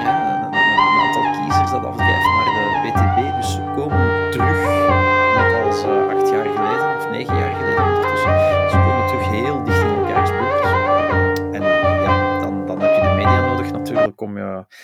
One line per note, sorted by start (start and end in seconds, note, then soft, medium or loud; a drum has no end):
0.00 2.92 G2 medium
0.00 2.92 D3 medium
0.05 0.29 G5 medium
0.05 tabla na medium
0.54 0.79 A#5 loud
0.54 tabla tin medium
0.78 1.02 C6 loud
0.78 tabla na medium
1.00 1.26 A#5 medium
1.00 tabla tin medium
1.25 1.49 G#5 medium
1.49 1.72 G5 medium
1.49 tabla na medium
1.49 tabla ge medium
1.99 2.26 A#5 medium
1.99 tabla na medium
1.99 tabla ge medium
2.24 2.49 C6 medium
2.24 tabla ge medium
2.47 2.75 A#5 medium
2.47 tabla te medium
2.59 tabla te medium
2.71 2.96 G#5 medium
2.71 tabla ke medium
2.84 tabla te medium
2.94 8.72 G2 medium
2.94 8.73 D3 medium
2.94 3.17 F5 medium
2.94 tabla na loud
2.94 tabla ge medium
3.17 3.65 G5 medium
3.44 tabla tin medium
3.44 tabla ge medium
3.67 tabla na medium
3.92 4.37 A#4 medium
3.92 tabla tin medium
3.92 tabla ge medium
4.40 4.67 A#4 medium
4.40 tabla na medium
4.40 tabla ge medium
4.64 4.91 D5 medium
4.64 tabla ge soft
4.88 5.40 C5 loud
4.88 tabla tin medium
4.88 tabla ge medium
5.12 tabla na medium
5.36 5.62 A#4 medium
5.36 tabla tin medium
5.36 tabla ge medium
5.63 5.84 G#4 medium
5.85 6.09 G4 medium
5.85 tabla te medium
6.09 6.39 G4 medium
6.09 tabla te medium
6.33 tabla tin medium
6.37 6.59 G#4 medium
6.57 tabla na medium
6.62 7.04 A#4 medium
6.81 tabla tin medium
7.29 7.53 G#4 medium
7.29 tabla na medium
7.29 tabla ge medium
7.56 7.84 A#4 medium
7.77 tabla na medium
7.77 tabla ge medium
7.84 8.05 G#4 medium
8.01 8.29 C5 medium
8.01 tabla te medium
8.25 8.52 D#5 loud
8.25 tabla na medium
8.25 tabla ge medium
8.49 8.74 D5 medium
8.49 tabla ge medium
8.73 14.06 G2 medium
8.73 14.06 D3 medium
8.73 9.41 C5 medium
8.73 tabla na loud
8.73 tabla ge medium
9.20 tabla tin medium
9.20 tabla ge medium
9.45 tabla na medium
9.68 9.83 A#4 medium
9.68 tabla tin medium
9.68 tabla ge medium
9.82 9.95 G#4 medium
9.93 10.06 G4 medium
10.05 10.13 F4 medium
10.14 10.30 G#4 medium
10.14 10.18 A#4 medium
10.14 tabla na medium
10.14 tabla ge medium
10.29 10.42 A#4 medium
10.40 10.52 C5 medium
10.51 10.65 D5 medium
10.63 10.75 A#4 loud
10.63 tabla tin medium
10.63 tabla ge medium
10.74 10.88 C5 medium
10.86 11.00 D5 medium
10.86 tabla na medium
10.98 11.12 D#5 medium
10.98 tabla ke medium
11.10 11.23 A#4 medium
11.10 tabla tin medium
11.10 tabla ge medium
11.59 11.86 D#5 loud
11.59 tabla te medium
11.83 11.91 D5 medium
11.83 tabla tin medium
11.83 tabla ge medium
11.90 11.99 D#5 medium
11.97 12.08 D5 medium
12.06 12.30 C5 medium
12.06 tabla na medium
12.06 tabla ge medium
12.77 tabla te medium
12.82 13.06 D#5 medium
13.01 13.26 D5 medium
13.01 tabla tin medium
13.01 tabla ge medium
13.25 13.48 C5 medium
13.25 tabla na medium
13.25 tabla ge medium
13.96 14.06 D#5 loud
13.96 tabla te medium